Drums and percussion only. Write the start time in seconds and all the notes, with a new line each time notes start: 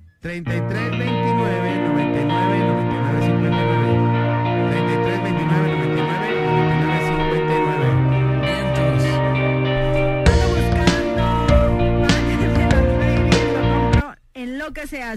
10.26 kick, floor tom, crash
10.72 floor tom
10.87 snare
11.48 kick, floor tom
12.09 snare
12.55 floor tom
12.71 kick, floor tom
13.17 floor tom
13.32 snare
13.93 kick, floor tom